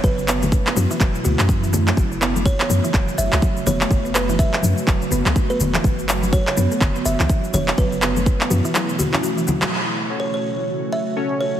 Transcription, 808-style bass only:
X:1
M:4/4
L:1/16
Q:"Swing 16ths" 1/4=124
K:Emix
V:1 name="808-style bass" clef=bass
F,,,4 z2 F,, z E,,, z C,, F,,4 z | F,,,4 z2 F,, z E,,, z F,,, C,, z2 E,,, z | F,,,4 z2 F,, z E,,, z F,,, C,, z2 E,,, z | F,,,4 z2 F,, z E,,, z F,,, C,, z2 E,,, z |
F,,,4 z2 F,, z8 z | z16 |]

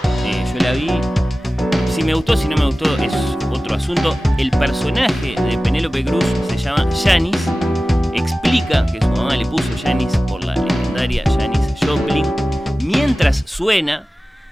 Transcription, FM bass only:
X:1
M:4/4
L:1/8
Q:1/4=107
K:Bm
V:1 name="FM bass" clef=bass
B,,, B,,, B,,, B,,, B,,, B,,, B,,, B,,, | C,, C,, C,, C,, C,, C,, C,, C,, | B,,, B,,, B,,, B,,, B,,, B,,, B,,, B,,, | E,, E,, E,, E,, E,, E,, E,, E,, |
B,,, B,,, B,,, B,,, B,,, B,,, B,,, B,,, | C,, C,, C,, C,, C,, C,, C,, C,, |]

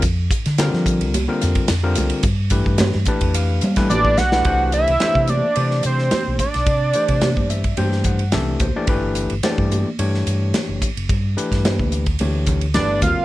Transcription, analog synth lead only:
X:1
M:4/4
L:1/8
Q:"Swing 16ths" 1/4=108
K:Gdor
V:1 name="Analog synth lead"
z8 | z6 d ^f- | [K:Clyd] f e2 d2 c2 d- | d4- d z3 |
z8 | z6 d =f |]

